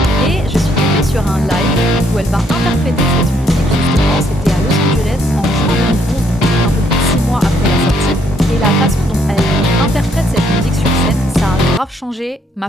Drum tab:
HH |o-o-o-o-o-o-o-o-|o-o-o-o-o-o-o-o-|o-o-o-o-o-o-o-o-|o-o-o-o-o-o-o-o-|
SD |----o-------o---|---oo-------o---|-o--o-------o---|-o--o-------o---|
BD |o---------------|----------------|o---------------|----------------|

HH |o-o-o-o-o-o-o-o-|o-o-o-o-o-o-o-o-|
SD |----o-------o---|-o--o-------o---|
BD |o---------------|----------------|